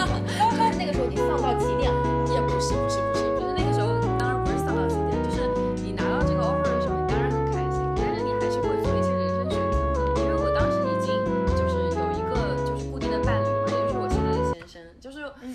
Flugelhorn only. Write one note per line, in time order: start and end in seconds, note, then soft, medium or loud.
1.19 1.42 B4 medium
1.41 1.65 G#4 medium
1.64 1.84 B4 medium
1.86 2.25 B4 medium
2.28 2.47 B4 medium
2.50 2.76 B4 medium
2.75 3.41 C#5 medium
3.40 3.64 F#4 medium
3.63 3.87 G#4 medium
3.86 4.08 A#4 medium
4.07 4.52 F#4 medium
4.50 4.75 G4 medium
4.73 4.95 A#4 medium
4.94 5.16 G#4 medium
5.15 5.35 A#4 medium
5.37 5.71 B4 medium
6.01 6.24 B4 medium
6.23 6.89 C#5 medium
6.88 7.13 F#4 medium
7.12 7.33 G#4 medium
7.31 7.56 A4 medium
7.54 8.00 F#4 medium
7.99 8.22 G#4 medium
8.21 8.66 B4 medium
8.65 8.87 A4 medium
8.85 9.44 C#5 medium
9.44 9.54 D#5 medium
9.52 9.98 C#5 medium
9.96 10.19 B4 medium
10.18 10.42 C#5 medium
10.41 10.86 D5 loud
10.84 11.05 C5 medium
11.07 11.30 C5 medium
11.29 11.53 B4 medium
11.52 11.75 C5 medium
11.73 11.93 B4 medium
11.95 12.19 G#4 medium
12.18 12.41 A4 medium
12.39 12.76 B4 medium
13.05 13.28 B4 medium
13.27 13.69 C#5 medium
13.71 13.94 C#5 medium
13.93 14.17 F#4 medium
14.15 14.38 A4 medium
14.36 14.54 B4 medium